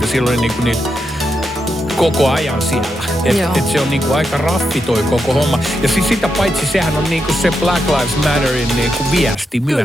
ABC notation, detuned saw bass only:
X:1
M:4/4
L:1/16
Q:1/4=128
K:Emix
V:1 name="Detuned saw bass" clef=bass
D,,2 D,,3 D,,2 D,,3 D,,3 D,,3 | E,,2 E,,3 E,,2 E,,3 E,,3 E,,3 | E,,2 E,,3 E,,2 E,,3 E,,3 E,,3 | F,,,2 F,,,3 F,,,2 F,,,3 F,,,3 F,,,3 |
F,,,2 F,,,3 F,,,2 F,,,3 F,,,3 F,,,3 |]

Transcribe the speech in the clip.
Ja silloin oli niin kuin niitä koko ajan siellä. Että Joo. et se on niinku aika raffi toi koko homma. Ja siis sitä paitsi sehän on niinku se Black Lives Matterin niinku viesti Kyllä.